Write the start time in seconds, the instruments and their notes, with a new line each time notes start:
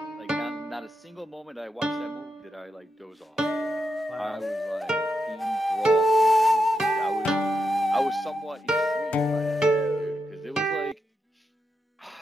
Already playing: koto D#4
0.29 koto D4
1.82 koto D4
3.38 koto D4, shakuhachi D#5
4.40 shakuhachi D5
4.82 shakuhachi G5
4.89 koto A#4, shakuhachi D#5
5.38 shakuhachi G5
5.85 koto A4, shakuhachi A5
6.80 koto G4, shakuhachi A5
7.08 shakuhachi G5
7.25 koto G3 D4, shakuhachi G5
8.68 koto A#4, shakuhachi D#5
9.13 koto D3, shakuhachi D5
9.62 koto A4
10.56 koto G4